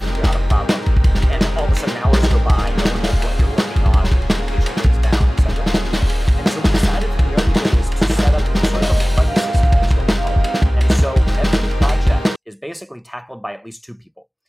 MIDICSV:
0, 0, Header, 1, 5, 480
1, 0, Start_track
1, 0, Tempo, 361446
1, 1390, Time_signature, 4, 2, 24, 8
1, 16415, End_track
2, 0, Start_track
2, 0, Title_t, "Vibraphone"
2, 0, Program_c, 0, 11
2, 11603, Note_on_c, 0, 75, 91
2, 11886, Note_off_c, 0, 75, 0
2, 12320, Note_on_c, 0, 77, 90
2, 12648, Note_off_c, 0, 77, 0
2, 12673, Note_on_c, 0, 77, 84
2, 12755, Note_off_c, 0, 77, 0
2, 12798, Note_on_c, 0, 77, 79
2, 12870, Note_off_c, 0, 77, 0
2, 13521, Note_on_c, 0, 77, 91
2, 14001, Note_off_c, 0, 77, 0
2, 16415, End_track
3, 0, Start_track
3, 0, Title_t, "Analog synth pad"
3, 0, Program_c, 1, 89
3, 0, Note_on_c, 1, 56, 95
3, 0, Note_on_c, 1, 60, 88
3, 0, Note_on_c, 1, 63, 87
3, 0, Note_on_c, 1, 67, 89
3, 0, Note_on_c, 1, 70, 108
3, 643, Note_off_c, 1, 56, 0
3, 643, Note_off_c, 1, 67, 0
3, 644, Note_off_c, 1, 60, 0
3, 644, Note_off_c, 1, 63, 0
3, 644, Note_off_c, 1, 70, 0
3, 673, Note_on_c, 1, 56, 83
3, 673, Note_on_c, 1, 60, 77
3, 673, Note_on_c, 1, 63, 76
3, 674, Note_on_c, 1, 67, 77
3, 674, Note_on_c, 1, 70, 93
3, 1365, Note_off_c, 1, 56, 0
3, 1365, Note_off_c, 1, 60, 0
3, 1365, Note_off_c, 1, 63, 0
3, 1366, Note_off_c, 1, 67, 0
3, 1366, Note_off_c, 1, 70, 0
3, 1394, Note_on_c, 1, 63, 86
3, 1395, Note_on_c, 1, 60, 86
3, 1395, Note_on_c, 1, 67, 85
3, 1397, Note_on_c, 1, 56, 93
3, 1397, Note_on_c, 1, 70, 105
3, 2696, Note_off_c, 1, 63, 0
3, 2697, Note_off_c, 1, 56, 0
3, 2697, Note_off_c, 1, 60, 0
3, 2697, Note_off_c, 1, 67, 0
3, 2697, Note_off_c, 1, 70, 0
3, 2717, Note_on_c, 1, 56, 100
3, 2718, Note_on_c, 1, 63, 90
3, 2718, Note_on_c, 1, 70, 114
3, 2719, Note_on_c, 1, 67, 94
3, 2720, Note_on_c, 1, 60, 97
3, 3283, Note_off_c, 1, 56, 0
3, 3283, Note_off_c, 1, 63, 0
3, 3283, Note_off_c, 1, 67, 0
3, 3283, Note_off_c, 1, 70, 0
3, 3284, Note_off_c, 1, 60, 0
3, 3311, Note_on_c, 1, 61, 88
3, 3312, Note_on_c, 1, 54, 101
3, 3312, Note_on_c, 1, 65, 90
3, 3313, Note_on_c, 1, 58, 86
3, 3313, Note_on_c, 1, 68, 110
3, 4484, Note_off_c, 1, 61, 0
3, 4485, Note_off_c, 1, 54, 0
3, 4485, Note_off_c, 1, 58, 0
3, 4485, Note_off_c, 1, 65, 0
3, 4485, Note_off_c, 1, 68, 0
3, 4513, Note_on_c, 1, 58, 77
3, 4513, Note_on_c, 1, 65, 77
3, 4514, Note_on_c, 1, 54, 83
3, 4514, Note_on_c, 1, 61, 78
3, 4514, Note_on_c, 1, 68, 94
3, 5205, Note_off_c, 1, 65, 0
3, 5206, Note_off_c, 1, 54, 0
3, 5206, Note_off_c, 1, 58, 0
3, 5206, Note_off_c, 1, 61, 0
3, 5206, Note_off_c, 1, 68, 0
3, 5230, Note_on_c, 1, 65, 92
3, 5232, Note_on_c, 1, 54, 96
3, 5232, Note_on_c, 1, 61, 85
3, 5233, Note_on_c, 1, 68, 107
3, 5234, Note_on_c, 1, 58, 93
3, 6884, Note_off_c, 1, 65, 0
3, 6885, Note_off_c, 1, 54, 0
3, 6885, Note_off_c, 1, 61, 0
3, 6885, Note_off_c, 1, 68, 0
3, 6886, Note_off_c, 1, 58, 0
3, 6917, Note_on_c, 1, 68, 93
3, 6918, Note_on_c, 1, 65, 72
3, 6919, Note_on_c, 1, 61, 71
3, 6920, Note_on_c, 1, 54, 77
3, 6921, Note_on_c, 1, 58, 73
3, 7127, Note_off_c, 1, 68, 0
3, 7128, Note_off_c, 1, 61, 0
3, 7128, Note_off_c, 1, 65, 0
3, 7129, Note_off_c, 1, 54, 0
3, 7129, Note_off_c, 1, 58, 0
3, 7156, Note_on_c, 1, 68, 110
3, 7157, Note_on_c, 1, 65, 88
3, 7158, Note_on_c, 1, 54, 101
3, 7158, Note_on_c, 1, 61, 93
3, 7159, Note_on_c, 1, 58, 90
3, 8327, Note_off_c, 1, 65, 0
3, 8327, Note_off_c, 1, 68, 0
3, 8328, Note_off_c, 1, 54, 0
3, 8328, Note_off_c, 1, 58, 0
3, 8328, Note_off_c, 1, 61, 0
3, 8354, Note_on_c, 1, 54, 86
3, 8354, Note_on_c, 1, 65, 75
3, 8354, Note_on_c, 1, 68, 94
3, 8356, Note_on_c, 1, 58, 76
3, 8356, Note_on_c, 1, 61, 73
3, 9046, Note_off_c, 1, 54, 0
3, 9046, Note_off_c, 1, 65, 0
3, 9046, Note_off_c, 1, 68, 0
3, 9047, Note_off_c, 1, 58, 0
3, 9047, Note_off_c, 1, 61, 0
3, 9067, Note_on_c, 1, 58, 93
3, 9068, Note_on_c, 1, 61, 90
3, 9068, Note_on_c, 1, 68, 106
3, 9069, Note_on_c, 1, 54, 95
3, 9071, Note_on_c, 1, 65, 86
3, 10723, Note_off_c, 1, 58, 0
3, 10723, Note_off_c, 1, 61, 0
3, 10723, Note_off_c, 1, 68, 0
3, 10724, Note_off_c, 1, 54, 0
3, 10724, Note_off_c, 1, 65, 0
3, 10751, Note_on_c, 1, 58, 73
3, 10751, Note_on_c, 1, 65, 74
3, 10752, Note_on_c, 1, 61, 73
3, 10752, Note_on_c, 1, 68, 86
3, 10754, Note_on_c, 1, 54, 75
3, 10964, Note_off_c, 1, 58, 0
3, 10964, Note_off_c, 1, 65, 0
3, 10965, Note_off_c, 1, 61, 0
3, 10965, Note_off_c, 1, 68, 0
3, 10966, Note_off_c, 1, 54, 0
3, 10988, Note_on_c, 1, 56, 97
3, 10989, Note_on_c, 1, 63, 94
3, 10990, Note_on_c, 1, 60, 89
3, 10990, Note_on_c, 1, 67, 94
3, 10990, Note_on_c, 1, 70, 112
3, 12163, Note_off_c, 1, 56, 0
3, 12163, Note_off_c, 1, 63, 0
3, 12164, Note_off_c, 1, 60, 0
3, 12164, Note_off_c, 1, 67, 0
3, 12164, Note_off_c, 1, 70, 0
3, 12190, Note_on_c, 1, 60, 78
3, 12190, Note_on_c, 1, 70, 91
3, 12191, Note_on_c, 1, 63, 77
3, 12191, Note_on_c, 1, 67, 76
3, 12192, Note_on_c, 1, 56, 84
3, 12884, Note_off_c, 1, 60, 0
3, 12884, Note_off_c, 1, 63, 0
3, 12884, Note_off_c, 1, 67, 0
3, 12884, Note_off_c, 1, 70, 0
3, 12885, Note_off_c, 1, 56, 0
3, 12910, Note_on_c, 1, 56, 98
3, 12911, Note_on_c, 1, 70, 101
3, 12912, Note_on_c, 1, 63, 90
3, 12912, Note_on_c, 1, 67, 93
3, 12913, Note_on_c, 1, 60, 91
3, 14564, Note_off_c, 1, 56, 0
3, 14565, Note_off_c, 1, 60, 0
3, 14565, Note_off_c, 1, 63, 0
3, 14565, Note_off_c, 1, 67, 0
3, 14565, Note_off_c, 1, 70, 0
3, 14588, Note_on_c, 1, 67, 72
3, 14590, Note_on_c, 1, 56, 85
3, 14590, Note_on_c, 1, 60, 70
3, 14591, Note_on_c, 1, 63, 73
3, 14591, Note_on_c, 1, 70, 93
3, 14803, Note_off_c, 1, 67, 0
3, 14804, Note_off_c, 1, 56, 0
3, 14804, Note_off_c, 1, 60, 0
3, 14804, Note_off_c, 1, 63, 0
3, 14804, Note_off_c, 1, 70, 0
3, 14832, Note_on_c, 1, 56, 98
3, 14832, Note_on_c, 1, 70, 105
3, 14833, Note_on_c, 1, 60, 88
3, 14833, Note_on_c, 1, 67, 90
3, 14834, Note_on_c, 1, 63, 90
3, 16005, Note_off_c, 1, 56, 0
3, 16005, Note_off_c, 1, 67, 0
3, 16005, Note_off_c, 1, 70, 0
3, 16006, Note_off_c, 1, 60, 0
3, 16006, Note_off_c, 1, 63, 0
3, 16029, Note_on_c, 1, 60, 75
3, 16029, Note_on_c, 1, 70, 90
3, 16030, Note_on_c, 1, 63, 77
3, 16032, Note_on_c, 1, 67, 75
3, 16033, Note_on_c, 1, 56, 82
3, 16415, Note_off_c, 1, 56, 0
3, 16415, Note_off_c, 1, 60, 0
3, 16415, Note_off_c, 1, 63, 0
3, 16415, Note_off_c, 1, 67, 0
3, 16415, Note_off_c, 1, 70, 0
3, 16415, End_track
4, 0, Start_track
4, 0, Title_t, "808-style bass"
4, 0, Program_c, 2, 38
4, 0, Note_on_c, 2, 29, 97
4, 299, Note_off_c, 2, 29, 0
4, 319, Note_on_c, 2, 29, 102
4, 677, Note_on_c, 2, 32, 106
4, 697, Note_off_c, 2, 29, 0
4, 791, Note_off_c, 2, 32, 0
4, 1150, Note_on_c, 2, 32, 86
4, 1368, Note_off_c, 2, 32, 0
4, 1384, Note_on_c, 2, 29, 97
4, 2216, Note_off_c, 2, 29, 0
4, 2240, Note_on_c, 2, 29, 101
4, 2339, Note_off_c, 2, 29, 0
4, 2721, Note_on_c, 2, 34, 102
4, 3293, Note_off_c, 2, 34, 0
4, 3317, Note_on_c, 2, 27, 99
4, 4143, Note_off_c, 2, 27, 0
4, 4158, Note_on_c, 2, 27, 103
4, 4507, Note_on_c, 2, 30, 103
4, 4527, Note_off_c, 2, 27, 0
4, 4626, Note_off_c, 2, 30, 0
4, 4990, Note_on_c, 2, 30, 85
4, 5208, Note_off_c, 2, 30, 0
4, 5227, Note_on_c, 2, 27, 97
4, 6058, Note_off_c, 2, 27, 0
4, 6082, Note_on_c, 2, 27, 100
4, 6180, Note_off_c, 2, 27, 0
4, 6434, Note_on_c, 2, 34, 97
4, 6895, Note_off_c, 2, 34, 0
4, 6914, Note_on_c, 2, 34, 106
4, 7029, Note_off_c, 2, 34, 0
4, 7153, Note_on_c, 2, 27, 98
4, 7981, Note_off_c, 2, 27, 0
4, 8000, Note_on_c, 2, 27, 106
4, 8337, Note_on_c, 2, 30, 97
4, 8357, Note_off_c, 2, 27, 0
4, 8461, Note_off_c, 2, 30, 0
4, 8828, Note_on_c, 2, 30, 88
4, 9047, Note_off_c, 2, 30, 0
4, 9068, Note_on_c, 2, 27, 98
4, 9899, Note_off_c, 2, 27, 0
4, 9920, Note_on_c, 2, 27, 103
4, 10019, Note_off_c, 2, 27, 0
4, 10265, Note_on_c, 2, 27, 97
4, 10641, Note_on_c, 2, 32, 87
4, 10661, Note_off_c, 2, 27, 0
4, 10973, Note_off_c, 2, 32, 0
4, 10985, Note_on_c, 2, 29, 97
4, 11817, Note_off_c, 2, 29, 0
4, 11842, Note_on_c, 2, 29, 99
4, 12188, Note_on_c, 2, 32, 104
4, 12208, Note_off_c, 2, 29, 0
4, 12306, Note_off_c, 2, 32, 0
4, 12673, Note_on_c, 2, 32, 88
4, 12890, Note_off_c, 2, 32, 0
4, 12914, Note_on_c, 2, 29, 97
4, 13741, Note_off_c, 2, 29, 0
4, 13760, Note_on_c, 2, 29, 108
4, 13859, Note_off_c, 2, 29, 0
4, 14103, Note_on_c, 2, 36, 99
4, 14569, Note_off_c, 2, 36, 0
4, 14593, Note_on_c, 2, 36, 104
4, 14709, Note_off_c, 2, 36, 0
4, 14824, Note_on_c, 2, 29, 96
4, 15656, Note_off_c, 2, 29, 0
4, 15679, Note_on_c, 2, 29, 98
4, 16025, Note_on_c, 2, 32, 104
4, 16045, Note_off_c, 2, 29, 0
4, 16145, Note_off_c, 2, 32, 0
4, 16415, End_track
5, 0, Start_track
5, 0, Title_t, "Drums"
5, 83, Note_on_c, 9, 38, 38
5, 196, Note_on_c, 9, 51, 64
5, 215, Note_off_c, 9, 38, 0
5, 309, Note_on_c, 9, 38, 53
5, 329, Note_off_c, 9, 51, 0
5, 429, Note_on_c, 9, 51, 100
5, 442, Note_off_c, 9, 38, 0
5, 562, Note_off_c, 9, 51, 0
5, 663, Note_on_c, 9, 51, 72
5, 677, Note_on_c, 9, 36, 88
5, 796, Note_off_c, 9, 51, 0
5, 810, Note_off_c, 9, 36, 0
5, 912, Note_on_c, 9, 51, 89
5, 918, Note_on_c, 9, 38, 122
5, 1045, Note_off_c, 9, 51, 0
5, 1050, Note_off_c, 9, 38, 0
5, 1144, Note_on_c, 9, 51, 68
5, 1277, Note_off_c, 9, 51, 0
5, 1282, Note_on_c, 9, 36, 100
5, 1383, Note_on_c, 9, 51, 96
5, 1385, Note_off_c, 9, 36, 0
5, 1385, Note_on_c, 9, 36, 125
5, 1516, Note_off_c, 9, 51, 0
5, 1518, Note_off_c, 9, 36, 0
5, 1523, Note_on_c, 9, 38, 43
5, 1622, Note_on_c, 9, 51, 73
5, 1638, Note_on_c, 9, 36, 96
5, 1655, Note_off_c, 9, 38, 0
5, 1755, Note_off_c, 9, 51, 0
5, 1762, Note_on_c, 9, 51, 49
5, 1770, Note_off_c, 9, 36, 0
5, 1870, Note_off_c, 9, 51, 0
5, 1870, Note_on_c, 9, 38, 108
5, 1870, Note_on_c, 9, 51, 77
5, 2003, Note_off_c, 9, 38, 0
5, 2003, Note_off_c, 9, 51, 0
5, 2102, Note_on_c, 9, 51, 74
5, 2235, Note_off_c, 9, 51, 0
5, 2342, Note_on_c, 9, 51, 98
5, 2475, Note_off_c, 9, 51, 0
5, 2483, Note_on_c, 9, 38, 47
5, 2615, Note_off_c, 9, 38, 0
5, 2830, Note_on_c, 9, 38, 103
5, 2839, Note_on_c, 9, 51, 71
5, 2963, Note_off_c, 9, 38, 0
5, 2965, Note_on_c, 9, 38, 116
5, 2971, Note_off_c, 9, 51, 0
5, 3065, Note_on_c, 9, 51, 70
5, 3066, Note_on_c, 9, 36, 101
5, 3098, Note_off_c, 9, 38, 0
5, 3198, Note_off_c, 9, 36, 0
5, 3198, Note_off_c, 9, 51, 0
5, 3314, Note_on_c, 9, 51, 94
5, 3317, Note_on_c, 9, 36, 108
5, 3425, Note_on_c, 9, 38, 40
5, 3446, Note_off_c, 9, 51, 0
5, 3449, Note_off_c, 9, 36, 0
5, 3547, Note_on_c, 9, 51, 71
5, 3557, Note_off_c, 9, 38, 0
5, 3680, Note_off_c, 9, 51, 0
5, 3685, Note_on_c, 9, 38, 51
5, 3789, Note_off_c, 9, 38, 0
5, 3789, Note_on_c, 9, 38, 102
5, 3791, Note_on_c, 9, 51, 84
5, 3914, Note_off_c, 9, 38, 0
5, 3914, Note_on_c, 9, 38, 38
5, 3924, Note_off_c, 9, 51, 0
5, 4027, Note_off_c, 9, 38, 0
5, 4027, Note_on_c, 9, 38, 55
5, 4034, Note_on_c, 9, 46, 87
5, 4160, Note_off_c, 9, 38, 0
5, 4166, Note_off_c, 9, 46, 0
5, 4275, Note_on_c, 9, 51, 90
5, 4408, Note_off_c, 9, 51, 0
5, 4506, Note_on_c, 9, 36, 87
5, 4511, Note_on_c, 9, 51, 62
5, 4639, Note_off_c, 9, 36, 0
5, 4644, Note_off_c, 9, 51, 0
5, 4750, Note_on_c, 9, 51, 84
5, 4756, Note_on_c, 9, 38, 105
5, 4883, Note_off_c, 9, 51, 0
5, 4889, Note_off_c, 9, 38, 0
5, 4995, Note_on_c, 9, 51, 70
5, 5125, Note_on_c, 9, 36, 103
5, 5127, Note_off_c, 9, 51, 0
5, 5226, Note_on_c, 9, 51, 95
5, 5228, Note_off_c, 9, 36, 0
5, 5228, Note_on_c, 9, 36, 118
5, 5359, Note_off_c, 9, 51, 0
5, 5361, Note_off_c, 9, 36, 0
5, 5364, Note_on_c, 9, 38, 43
5, 5465, Note_on_c, 9, 36, 97
5, 5467, Note_on_c, 9, 51, 64
5, 5497, Note_off_c, 9, 38, 0
5, 5598, Note_off_c, 9, 36, 0
5, 5599, Note_off_c, 9, 51, 0
5, 5601, Note_on_c, 9, 51, 46
5, 5706, Note_off_c, 9, 51, 0
5, 5706, Note_on_c, 9, 51, 83
5, 5707, Note_on_c, 9, 38, 105
5, 5839, Note_off_c, 9, 51, 0
5, 5840, Note_off_c, 9, 38, 0
5, 5948, Note_on_c, 9, 51, 71
5, 6081, Note_off_c, 9, 51, 0
5, 6188, Note_on_c, 9, 51, 96
5, 6320, Note_off_c, 9, 51, 0
5, 6331, Note_on_c, 9, 38, 44
5, 6424, Note_on_c, 9, 51, 62
5, 6434, Note_on_c, 9, 36, 88
5, 6464, Note_off_c, 9, 38, 0
5, 6557, Note_off_c, 9, 51, 0
5, 6567, Note_off_c, 9, 36, 0
5, 6681, Note_on_c, 9, 51, 84
5, 6807, Note_on_c, 9, 38, 120
5, 6814, Note_off_c, 9, 51, 0
5, 6915, Note_on_c, 9, 36, 95
5, 6917, Note_on_c, 9, 51, 64
5, 6939, Note_off_c, 9, 38, 0
5, 7048, Note_off_c, 9, 36, 0
5, 7050, Note_off_c, 9, 51, 0
5, 7135, Note_on_c, 9, 51, 84
5, 7152, Note_on_c, 9, 36, 117
5, 7268, Note_off_c, 9, 51, 0
5, 7280, Note_on_c, 9, 38, 38
5, 7285, Note_off_c, 9, 36, 0
5, 7382, Note_on_c, 9, 51, 70
5, 7412, Note_off_c, 9, 38, 0
5, 7514, Note_off_c, 9, 51, 0
5, 7520, Note_on_c, 9, 38, 56
5, 7626, Note_off_c, 9, 38, 0
5, 7626, Note_on_c, 9, 38, 108
5, 7630, Note_on_c, 9, 51, 87
5, 7758, Note_off_c, 9, 38, 0
5, 7760, Note_on_c, 9, 38, 46
5, 7763, Note_off_c, 9, 51, 0
5, 7874, Note_on_c, 9, 46, 89
5, 7876, Note_off_c, 9, 38, 0
5, 7876, Note_on_c, 9, 38, 59
5, 8007, Note_off_c, 9, 46, 0
5, 8008, Note_off_c, 9, 38, 0
5, 8096, Note_on_c, 9, 51, 86
5, 8229, Note_off_c, 9, 51, 0
5, 8337, Note_on_c, 9, 36, 93
5, 8344, Note_on_c, 9, 51, 63
5, 8470, Note_off_c, 9, 36, 0
5, 8476, Note_off_c, 9, 51, 0
5, 8577, Note_on_c, 9, 38, 115
5, 8593, Note_on_c, 9, 51, 89
5, 8710, Note_off_c, 9, 38, 0
5, 8725, Note_off_c, 9, 51, 0
5, 8822, Note_on_c, 9, 38, 112
5, 8833, Note_on_c, 9, 51, 87
5, 8952, Note_off_c, 9, 38, 0
5, 8952, Note_on_c, 9, 38, 112
5, 8957, Note_off_c, 9, 51, 0
5, 8957, Note_on_c, 9, 51, 81
5, 9070, Note_off_c, 9, 38, 0
5, 9070, Note_on_c, 9, 38, 104
5, 9071, Note_off_c, 9, 51, 0
5, 9071, Note_on_c, 9, 51, 77
5, 9203, Note_off_c, 9, 38, 0
5, 9203, Note_on_c, 9, 38, 41
5, 9204, Note_off_c, 9, 51, 0
5, 9312, Note_on_c, 9, 51, 79
5, 9336, Note_off_c, 9, 38, 0
5, 9445, Note_off_c, 9, 51, 0
5, 9549, Note_on_c, 9, 36, 86
5, 9549, Note_on_c, 9, 51, 59
5, 9682, Note_off_c, 9, 36, 0
5, 9682, Note_off_c, 9, 51, 0
5, 9793, Note_on_c, 9, 38, 108
5, 9802, Note_on_c, 9, 51, 84
5, 9926, Note_off_c, 9, 38, 0
5, 9935, Note_off_c, 9, 51, 0
5, 10019, Note_on_c, 9, 51, 89
5, 10035, Note_on_c, 9, 38, 115
5, 10152, Note_off_c, 9, 51, 0
5, 10154, Note_on_c, 9, 51, 82
5, 10162, Note_off_c, 9, 38, 0
5, 10162, Note_on_c, 9, 38, 115
5, 10265, Note_on_c, 9, 36, 99
5, 10277, Note_off_c, 9, 51, 0
5, 10277, Note_on_c, 9, 51, 69
5, 10295, Note_off_c, 9, 38, 0
5, 10398, Note_off_c, 9, 36, 0
5, 10410, Note_off_c, 9, 51, 0
5, 10513, Note_on_c, 9, 51, 85
5, 10644, Note_on_c, 9, 38, 126
5, 10646, Note_off_c, 9, 51, 0
5, 10751, Note_on_c, 9, 51, 82
5, 10752, Note_off_c, 9, 38, 0
5, 10752, Note_on_c, 9, 38, 103
5, 10871, Note_off_c, 9, 51, 0
5, 10871, Note_on_c, 9, 51, 79
5, 10872, Note_off_c, 9, 38, 0
5, 10872, Note_on_c, 9, 38, 112
5, 10985, Note_on_c, 9, 36, 125
5, 10988, Note_off_c, 9, 51, 0
5, 10988, Note_on_c, 9, 51, 84
5, 11005, Note_off_c, 9, 38, 0
5, 11118, Note_off_c, 9, 36, 0
5, 11121, Note_off_c, 9, 51, 0
5, 11121, Note_on_c, 9, 38, 38
5, 11232, Note_on_c, 9, 51, 65
5, 11254, Note_off_c, 9, 38, 0
5, 11352, Note_on_c, 9, 38, 54
5, 11365, Note_off_c, 9, 51, 0
5, 11466, Note_off_c, 9, 38, 0
5, 11466, Note_on_c, 9, 38, 113
5, 11476, Note_on_c, 9, 51, 89
5, 11597, Note_off_c, 9, 38, 0
5, 11597, Note_on_c, 9, 38, 42
5, 11609, Note_off_c, 9, 51, 0
5, 11712, Note_off_c, 9, 38, 0
5, 11712, Note_on_c, 9, 38, 59
5, 11715, Note_on_c, 9, 46, 93
5, 11844, Note_off_c, 9, 38, 0
5, 11848, Note_off_c, 9, 46, 0
5, 11952, Note_on_c, 9, 51, 97
5, 12085, Note_off_c, 9, 51, 0
5, 12183, Note_on_c, 9, 51, 64
5, 12188, Note_on_c, 9, 36, 86
5, 12316, Note_off_c, 9, 51, 0
5, 12321, Note_off_c, 9, 36, 0
5, 12427, Note_on_c, 9, 51, 93
5, 12437, Note_on_c, 9, 38, 109
5, 12559, Note_off_c, 9, 51, 0
5, 12569, Note_off_c, 9, 38, 0
5, 12677, Note_on_c, 9, 51, 66
5, 12793, Note_on_c, 9, 36, 103
5, 12809, Note_off_c, 9, 51, 0
5, 12913, Note_off_c, 9, 36, 0
5, 12913, Note_on_c, 9, 36, 116
5, 12914, Note_on_c, 9, 51, 84
5, 13042, Note_on_c, 9, 38, 39
5, 13046, Note_off_c, 9, 36, 0
5, 13047, Note_off_c, 9, 51, 0
5, 13155, Note_on_c, 9, 36, 94
5, 13159, Note_on_c, 9, 51, 68
5, 13175, Note_off_c, 9, 38, 0
5, 13277, Note_off_c, 9, 51, 0
5, 13277, Note_on_c, 9, 51, 41
5, 13288, Note_off_c, 9, 36, 0
5, 13392, Note_off_c, 9, 51, 0
5, 13392, Note_on_c, 9, 51, 86
5, 13393, Note_on_c, 9, 38, 119
5, 13524, Note_off_c, 9, 51, 0
5, 13526, Note_off_c, 9, 38, 0
5, 13635, Note_on_c, 9, 51, 75
5, 13768, Note_off_c, 9, 51, 0
5, 13867, Note_on_c, 9, 51, 91
5, 13998, Note_on_c, 9, 38, 44
5, 14000, Note_off_c, 9, 51, 0
5, 14103, Note_on_c, 9, 36, 92
5, 14105, Note_on_c, 9, 51, 60
5, 14131, Note_off_c, 9, 38, 0
5, 14236, Note_off_c, 9, 36, 0
5, 14238, Note_off_c, 9, 51, 0
5, 14352, Note_on_c, 9, 51, 94
5, 14474, Note_on_c, 9, 38, 120
5, 14484, Note_off_c, 9, 51, 0
5, 14587, Note_on_c, 9, 51, 74
5, 14593, Note_on_c, 9, 36, 102
5, 14607, Note_off_c, 9, 38, 0
5, 14720, Note_off_c, 9, 51, 0
5, 14726, Note_off_c, 9, 36, 0
5, 14824, Note_on_c, 9, 36, 122
5, 14832, Note_on_c, 9, 51, 91
5, 14957, Note_off_c, 9, 36, 0
5, 14963, Note_on_c, 9, 38, 41
5, 14965, Note_off_c, 9, 51, 0
5, 15064, Note_on_c, 9, 51, 64
5, 15096, Note_off_c, 9, 38, 0
5, 15186, Note_on_c, 9, 38, 53
5, 15197, Note_off_c, 9, 51, 0
5, 15305, Note_on_c, 9, 51, 95
5, 15315, Note_off_c, 9, 38, 0
5, 15315, Note_on_c, 9, 38, 113
5, 15438, Note_off_c, 9, 51, 0
5, 15440, Note_off_c, 9, 38, 0
5, 15440, Note_on_c, 9, 38, 37
5, 15550, Note_on_c, 9, 51, 58
5, 15573, Note_off_c, 9, 38, 0
5, 15682, Note_on_c, 9, 38, 49
5, 15683, Note_off_c, 9, 51, 0
5, 15789, Note_on_c, 9, 51, 102
5, 15815, Note_off_c, 9, 38, 0
5, 15922, Note_off_c, 9, 51, 0
5, 16025, Note_on_c, 9, 36, 91
5, 16031, Note_on_c, 9, 51, 68
5, 16158, Note_off_c, 9, 36, 0
5, 16164, Note_off_c, 9, 51, 0
5, 16268, Note_on_c, 9, 38, 121
5, 16269, Note_on_c, 9, 51, 80
5, 16401, Note_off_c, 9, 38, 0
5, 16401, Note_off_c, 9, 51, 0
5, 16415, End_track
0, 0, End_of_file